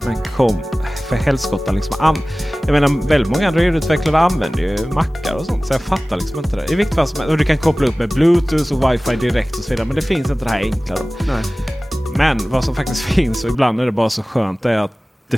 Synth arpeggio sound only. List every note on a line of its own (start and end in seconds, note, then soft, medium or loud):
0.01 0.03 F#4 loud
0.39 0.43 F#4 medium
0.73 0.75 F#4 loud
1.10 1.14 F#4 medium
1.44 1.46 F#4 loud
1.82 1.86 F#4 medium
2.15 2.18 F#4 loud
2.53 2.57 F#4 medium
2.87 2.89 F#4 loud
3.25 3.29 F#4 medium
3.58 3.61 F#4 loud
3.96 4.00 F#4 medium
4.30 4.32 F#4 loud
4.54 4.56 F#4 loud
4.77 4.81 E4 medium
4.91 4.95 F#4 medium
5.25 5.27 F#4 loud
5.49 5.53 E4 medium
5.63 5.67 F#4 medium
5.96 5.99 F#4 loud
6.20 6.24 E4 medium
6.34 6.38 F#4 medium
6.68 6.70 F#4 loud
6.92 6.95 E4 medium
7.06 7.10 F#4 medium
7.39 7.41 F#4 loud
7.63 7.67 E4 medium
7.77 7.81 F#4 medium
8.11 8.13 F#4 loud
8.34 8.38 E4 medium
8.49 8.52 F#4 medium
8.82 8.84 F#4 loud
9.06 9.10 E4 medium
9.20 9.24 F#4 medium
9.53 9.56 F#4 loud
9.77 9.81 E4 medium
9.91 9.95 F#4 medium
10.25 10.27 F#4 loud
10.49 10.52 E4 medium
10.63 10.67 F#4 medium
10.96 10.99 F#4 loud
11.20 11.24 E4 medium
11.34 11.38 F#4 medium
11.44 11.48 F#4 medium
11.68 11.73 C#5 loud
11.91 11.97 F#4 loud
12.06 12.08 F#4 medium
12.39 12.41 F#4 loud
12.63 12.67 E4 medium
12.77 12.81 F#4 medium
13.11 13.13 F#4 loud
13.34 13.38 E4 medium
13.49 13.52 F#4 medium